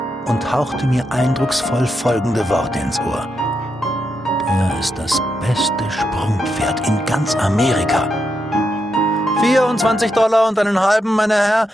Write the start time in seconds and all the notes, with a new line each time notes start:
Already playing: C#1 C#2 G#3 A#3 C#4 F5 A#5
0.27 G#3 A#3 C#4 G#5
0.72 C#1 C#2 G5
1.18 G#3 A#3 C#4 F5
1.39 D#5
1.63 G#3 A#3 C#4 F5
2.06 A#0 A#1 F5
2.40 G5
2.50 A#3 C#4 F5
2.72 G5
2.95 A#3 C#4 G#5
3.38 A#0 A#1 A#5
3.82 G3 C#4 C6
4.25 G3 C#4 A#5
4.47 G#5
4.70 C1 C2 G5
5.12 G3 C4 D#4 C6
5.56 G3 C4 D#4 A#5
5.98 C1 C2 G#5
6.39 D#3 C4 D#4 G5
6.61 F5
6.83 D#3 C4 D#4 G5
7.27 A#0 A#1 D#5
7.58 F5
7.69 D#3 C#4 G4 D#5
7.89 F5
8.11 D#3 C#4 G4 G5
8.52 G#1 G#2 G#5
8.94 D#3 C4 G#4 A#5
9.27 C6
9.36 D#3 C4 G#4 G#5
9.80 C#1 C#2 F5
10.13 G5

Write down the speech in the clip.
und hauchte mir eindrucksvoll folgende Worte ins Ohr. Der ist das beste Sprungpferd in ganz Amerika. 24 Dollar und einen halben, meine Herr.